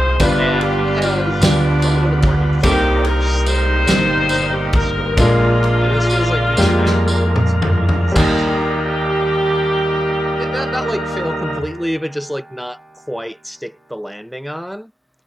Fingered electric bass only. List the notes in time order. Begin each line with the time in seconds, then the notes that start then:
Already playing: C2
0.20 G1
1.42 D2
2.64 C2
3.87 G1
5.17 A#1
6.58 F2
8.16 D#2